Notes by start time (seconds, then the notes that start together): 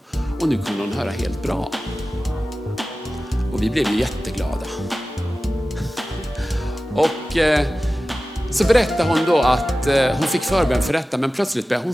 0.12 G1 A#3 D4 F4 A4, kick, closed hi-hat
0.40 closed hi-hat
0.54 G2
0.66 snare, clap, closed hi-hat
0.93 F2, closed hi-hat
1.19 D2, kick, closed hi-hat
1.46 A1, closed hi-hat
1.72 snare, clap, closed hi-hat
1.86 A#1
1.99 F#1, closed hi-hat
2.13 G1, kick
2.25 G#1 B3 D#4 F#4 A#4, kick, closed hi-hat
2.52 closed hi-hat
2.66 G#2
2.78 snare, clap, closed hi-hat
3.04 E1 B3 D4 F#4 G4, closed hi-hat
3.32 B1, kick, closed hi-hat
3.58 A1, kick, closed hi-hat
3.84 snare, clap, closed hi-hat
3.99 B1
4.11 F1, closed hi-hat
4.26 F#1
4.37 G1 A#3 D4 F4 A4, kick, closed hi-hat
4.65 closed hi-hat
4.78 G2
4.90 snare, clap, closed hi-hat
5.17 F2, closed hi-hat
5.44 D2, kick, closed hi-hat
5.70 A1, closed hi-hat
5.97 G4 E5, snare, clap, closed hi-hat
6.11 A#1 F4 D5
6.23 F#1, closed hi-hat
6.38 G1 D4 A#4, kick
6.50 G#1 B3 D#4 F#4 A#4, kick, closed hi-hat
6.77 closed hi-hat
6.91 G#2
7.03 snare, clap, closed hi-hat
7.29 E1 B3 D4 F#4 G4, closed hi-hat
7.56 kick, closed hi-hat
7.70 B1
7.83 A1, kick, closed hi-hat
7.97 B1
8.09 B1, snare, clap, closed hi-hat
8.36 F1, kick, closed hi-hat
8.50 F#1
8.62 G1 F3 A#3 D4 F4 A4 E5, kick, closed hi-hat, crash, cowbell
8.88 F3 A#3 F4 A#4 F5, closed hi-hat
9.03 G2 F3 A#3 F4 A4
9.15 muted clean electric guitar stroke, snare, clap, closed hi-hat, cowbell
9.29 F3 A#3 F4 A4
9.42 G1 F3 A#3 F4 A4, closed hi-hat
9.56 muted clean electric guitar stroke
9.68 G5, muted clean electric guitar stroke, kick, closed hi-hat, cowbell
9.82 A#1 F3 A#3 F4 A4
9.94 F3 A#3 F4 A4, closed hi-hat
10.09 A1, muted clean electric guitar stroke
10.21 F3 A#3 F4 A4, snare, clap, closed hi-hat, cowbell
10.34 muted clean electric guitar stroke
10.47 G1, muted clean electric guitar stroke, open hi-hat, cowbell
10.61 F3 A#3 F4 A#4 D#5, kick
10.74 G#1 F#3 B3 D#4 F#4 A#4, kick, closed hi-hat, cowbell